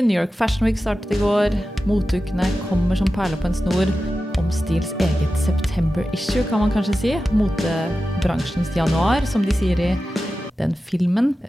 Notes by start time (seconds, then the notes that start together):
0.48 G1 A#3 D4 G4 D5 G5, kick
0.80 G1
1.12 G1, snare
1.45 G1
1.77 G1, kick
2.09 G1, kick
2.42 G1, snare
2.74 G1
3.06 D1 A3 F#4 D5 F#5, kick
3.24 snare
3.38 D1
3.71 D2, snare
4.03 D1
4.35 D2, kick
4.67 D2
5.00 D2, snare
5.32 D2
5.64 G1 A#3 D4 G4 G5, kick
5.96 G1
6.29 G1, snare
6.61 G1
6.93 G1, kick
7.26 G1, kick
7.58 G1, snare
7.90 G1
8.22 C2 C4 D#4, kick
8.38 snare
8.55 G1
8.87 C2, snare
9.19 G1, kick
9.51 C2, kick
9.84 C2
10.16 snare